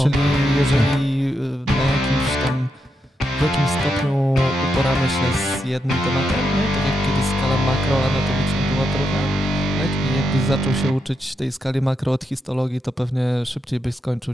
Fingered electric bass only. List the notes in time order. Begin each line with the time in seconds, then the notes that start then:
0.14 G1
0.34 C2
0.73 D2
1.70 G1
1.88 C2
2.27 D2
3.22 C2
3.41 F2
3.80 G2
4.37 F2
4.76 C2
4.95 F2
5.34 G2
5.92 F2
6.30 G1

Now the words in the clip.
Czyli jeżeli y, na jakimś tam w jakimś stopniu uporamy się z jednym tematem, nie? tak jak kiedyś skala makro anatomicznie była trudna, tak? i jakbyś zaczął się uczyć tej skali makro od histologii, to pewnie szybciej byś skończył